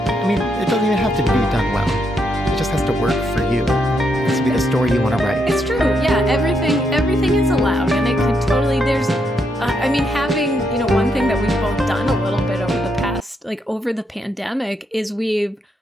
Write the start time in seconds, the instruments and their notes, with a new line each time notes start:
Already playing: upright bass A#1, steel-string acoustic guitar A#2 A#3 D4, felt piano G#3 D4 A#4, string section G#3 A#3 F4
0.06 steel-string acoustic guitar G#4, clean electric guitar A#4, kick, shaker
0.23 shaker
0.36 upright bass A#1, steel-string acoustic guitar D4, kick, shaker
0.40 clean electric guitar G#4
0.53 shaker
0.67 steel-string acoustic guitar G#4, snare, shaker
0.84 shaker
0.97 upright bass F1, steel-string acoustic guitar A#3, shaker
1.13 shaker
1.24 upright bass G1, steel-string acoustic guitar G2, felt piano G3 D4, kick, shaker
1.28 string section G3, steel-string acoustic guitar G4, clean electric guitar G4, felt piano A#4
1.44 shaker
1.56 steel-string acoustic guitar D4, clean electric guitar A#4, shaker
1.73 upright bass G1, shaker
1.87 steel-string acoustic guitar A#3, snare, shaker
2.03 shaker
2.16 upright bass G1, steel-string acoustic guitar D4, clean electric guitar G4, kick, shaker
2.34 shaker
2.45 steel-string acoustic guitar G4, kick, shaker
2.64 shaker
2.77 upright bass G1, steel-string acoustic guitar D4, kick, shaker
2.95 shaker
3.07 clean electric guitar F4, steel-string acoustic guitar G4, snare, shaker
3.25 snare, shaker
3.38 steel-string acoustic guitar A#3, kick, shaker
3.54 shaker
3.66 upright bass C2, string section C3 C4 G4, steel-string acoustic guitar C3 G4, felt piano C4 D#4, clean electric guitar G4, kick, shaker
3.70 felt piano C5
3.84 shaker
3.97 steel-string acoustic guitar D4, clean electric guitar A#4, shaker
4.14 upright bass D2, shaker
4.27 steel-string acoustic guitar C4, snare, shaker
4.45 shaker
4.57 upright bass C2, steel-string acoustic guitar D4, kick
4.75 shaker
4.88 steel-string acoustic guitar G4, clean electric guitar C5, kick, shaker
5.05 shaker
5.12 clean electric guitar F5
5.18 upright bass C2, clean electric guitar D#5, kick, shaker
5.35 shaker
5.48 steel-string acoustic guitar G4, clean electric guitar D5, snare, shaker
5.65 snare, shaker
5.77 upright bass C2, steel-string acoustic guitar C3, felt piano G#3 D#4, string section D#4 G#4, clean electric guitar D#5
5.81 felt piano A#4
5.87 felt piano C5
5.95 shaker
6.08 upright bass C2, steel-string acoustic guitar C3 G#4, kick, shaker
6.26 shaker
6.39 steel-string acoustic guitar D#4, shaker
6.55 upright bass D#2, shaker
6.67 steel-string acoustic guitar C4, snare, shaker
6.85 shaker
6.98 upright bass C2, steel-string acoustic guitar D#4, kick
7.14 shaker
7.28 steel-string acoustic guitar G#4, kick, shaker
7.45 shaker
7.57 upright bass C2, felt piano G#3 D#4 C5, steel-string acoustic guitar D#4, kick
7.74 shaker
7.87 steel-string acoustic guitar G#4, snare, shaker
7.91 clean electric guitar D5
8.04 shaker
8.16 upright bass A#1, steel-string acoustic guitar A#2, felt piano G#3 D4, string section G#3 A#3 D4, shaker
8.20 felt piano A#4
8.34 shaker
8.47 steel-string acoustic guitar A#2 G#4, clean electric guitar D5, kick, shaker
8.65 shaker
8.79 steel-string acoustic guitar D4, clean electric guitar C5
8.95 upright bass G#1, shaker
9.08 steel-string acoustic guitar A#3, snare, shaker
9.25 shaker
9.38 upright bass A#1, steel-string acoustic guitar D4, kick, shaker
9.55 shaker
9.67 steel-string acoustic guitar G#4, clean electric guitar A#4, kick, shaker
9.85 shaker
9.98 upright bass A#1, steel-string acoustic guitar D4, clean electric guitar G#4, kick
10.16 shaker
10.28 steel-string acoustic guitar G#4, snare, shaker
10.45 snare, shaker
10.58 upright bass F1, steel-string acoustic guitar A#3, shaker
10.76 shaker
10.86 upright bass G1, steel-string acoustic guitar G2 G4, felt piano G3 D4 A#4, string section G3 D4, kick, shaker
10.91 clean electric guitar G4
11.06 shaker
11.19 steel-string acoustic guitar D4, clean electric guitar A#4
11.34 upright bass G1, shaker
11.48 steel-string acoustic guitar A#3, snare, shaker
11.66 shaker
11.77 upright bass G1, steel-string acoustic guitar D4, clean electric guitar C5, kick, shaker
11.95 shaker
12.05 upright bass A#1, steel-string acoustic guitar A#2, felt piano A#3 D4 C5, kick, shaker
12.10 string section C4
12.25 shaker
12.38 upright bass A#1, steel-string acoustic guitar D4, kick
12.55 shaker
12.68 clean electric guitar F4, steel-string acoustic guitar A#4, snare, shaker
12.85 shaker
12.98 steel-string acoustic guitar C4, kick, shaker
13.15 shaker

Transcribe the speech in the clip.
I mean, it doesn't even have to be done well. It just has to work for you. It has to be the story you want to write. It's true. Yeah, everything everything is allowed and it could totally there's uh, I mean having, you know, one thing that we've both done a little bit over the past like over the pandemic is we've